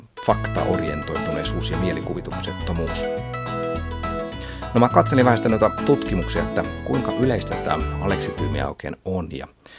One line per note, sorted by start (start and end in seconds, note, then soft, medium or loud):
0.17 0.29 B4 medium
0.28 0.66 A1 medium
0.28 0.84 A2 medium
0.28 0.44 C#5 medium
0.44 0.57 E5 medium
0.56 0.72 E3 medium
0.56 0.72 A3 medium
0.56 0.65 A3 medium
0.56 0.73 C#4 medium
0.56 0.65 C#4 medium
0.56 0.72 E4 medium
0.56 0.65 E4 medium
0.56 0.73 F#5 medium
0.73 0.86 C#4 soft
0.73 0.85 E4 medium
0.73 0.86 E5 medium
0.86 1.24 E1 medium
0.86 1.41 E2 medium
0.86 1.02 E5 medium
1.02 1.15 C#5 medium
1.15 1.30 E3 medium
1.15 1.22 A3 medium
1.15 1.31 A3 medium
1.15 1.31 C#4 medium
1.15 1.22 C#4 medium
1.15 1.23 E4 medium
1.15 1.30 E4 loud
1.15 1.30 E5 loud
1.31 1.44 C#4 soft
1.31 1.43 E4 medium
1.31 1.45 E5 loud
1.43 1.82 A1 medium
1.43 1.99 A2 medium
1.43 1.59 C#5 medium
1.61 1.72 B4 medium
1.72 1.88 E3 medium
1.72 1.80 A3 medium
1.72 1.88 A3 medium
1.72 1.80 C#4 medium
1.72 1.89 C#4 medium
1.72 1.87 E4 loud
1.72 1.80 E4 medium
1.72 2.15 C#5 medium
1.88 2.02 C#4 soft
1.88 2.01 E4 medium
2.01 2.39 E1 medium
2.01 2.29 G2 medium
2.30 2.58 F#2 medium
2.30 2.38 A3 medium
2.30 2.39 C#4 medium
2.30 2.39 E4 medium
2.47 2.73 B4 medium
2.60 2.97 E1 loud
2.60 3.15 E2 medium
2.75 2.89 C#5 medium
2.87 3.16 E3 medium
2.87 3.16 G#3 medium
2.87 3.16 B3 loud
2.87 2.96 B3 medium
2.87 3.17 E4 medium
2.87 2.92 E4 medium
2.87 3.03 E5 medium
3.03 3.33 F#5 loud
3.17 3.55 B1 medium
3.17 3.72 B2 medium
3.33 3.60 E5 loud
3.46 3.74 E3 medium
3.46 3.74 G#3 loud
3.46 3.53 B3 medium
3.46 3.74 B3 medium
3.46 3.49 E4 medium
3.46 3.74 E4 loud
3.63 3.76 E5 medium
3.74 4.13 E1 loud
3.74 4.30 E2 medium
3.74 3.90 C#5 loud
3.91 4.04 B4 medium
4.03 4.19 E3 medium
4.03 4.19 G#3 medium
4.03 4.11 B3 medium
4.03 4.19 B3 medium
4.03 4.06 E4 medium
4.03 4.18 E4 medium
4.03 4.20 E5 loud
4.19 4.33 B3 medium
4.19 4.32 E4 medium
4.19 4.31 C#5 medium
4.32 4.70 B1 medium
4.32 4.60 F#2 medium
4.32 4.74 B4 loud
4.62 4.89 G#2 medium
4.62 4.69 B3 medium
4.62 4.65 E4 medium
4.76 5.04 E5 loud
4.90 5.28 A1 medium
4.90 5.46 A2 medium
5.06 5.19 E5 medium
5.19 5.35 E3 medium
5.19 5.35 A3 medium
5.19 5.27 A3 medium
5.19 5.35 C#4 medium
5.19 5.27 C#4 medium
5.19 5.27 E4 medium
5.19 5.34 E4 medium
5.19 5.34 F#5 loud
5.36 5.49 C#4 soft
5.36 5.48 E4 medium
5.36 5.48 F#5 medium
5.48 5.86 E1 medium
5.48 6.04 E2 medium
5.48 5.63 E5 loud
5.64 5.91 E5 medium
5.77 5.93 E3 medium
5.77 5.93 A3 loud
5.77 5.85 A3 medium
5.77 5.93 C#4 medium
5.77 5.85 C#4 medium
5.77 5.92 E4 medium
5.77 5.85 E4 medium
5.93 6.07 C#4 soft
5.93 6.06 E4 medium
5.93 6.06 C#5 medium
6.06 6.44 A1 medium
6.06 6.62 A2 medium
6.06 6.23 E5 loud
6.22 6.35 B4 medium
6.35 6.51 E3 medium
6.35 6.43 A3 medium
6.35 6.51 A3 medium
6.35 6.51 C#4 medium
6.35 6.43 C#4 medium
6.35 6.43 E4 medium
6.35 6.51 E4 medium
6.35 6.62 C#5 medium
6.52 6.65 C#4 medium
6.52 6.64 E4 medium
6.64 7.02 E1 medium
6.64 7.20 E2 medium
6.64 7.09 C#5 loud
6.93 7.09 E3 medium
6.93 7.00 A3 medium
6.93 7.09 A3 medium
6.93 7.01 C#4 medium
6.93 7.09 C#4 loud
6.93 7.01 E4 medium
6.93 7.08 E4 loud
7.10 7.23 C#4 soft
7.10 7.22 E4 medium
7.10 7.22 B4 medium
7.21 7.59 G1 medium
7.21 7.78 G2 medium
7.21 7.39 D5 medium
7.39 7.51 E5 medium
7.51 7.66 D3 medium
7.51 7.67 G3 medium
7.51 7.58 B3 medium
7.51 7.67 B3 medium
7.51 7.59 D4 medium
7.51 7.59 G4 medium
7.51 7.66 G4 loud
7.51 7.66 F#5 loud
7.67 7.80 B3 medium
7.67 7.79 G4 medium
7.67 7.79 E5 medium
7.79 8.17 D2 medium
7.79 8.07 D3 medium
7.79 8.10 E5 medium
8.08 8.24 D3 medium
8.08 8.24 G3 medium
8.08 8.24 B3 loud
8.08 8.17 B3 medium
8.08 8.17 D4 medium
8.08 8.23 G4 medium
8.08 8.17 G4 medium
8.08 8.24 D5 medium
8.24 8.38 B3 soft
8.24 8.37 G4 medium
8.24 8.30 C#5 medium
8.37 8.66 G1 medium
8.37 8.66 G2 medium
8.37 8.66 B4 medium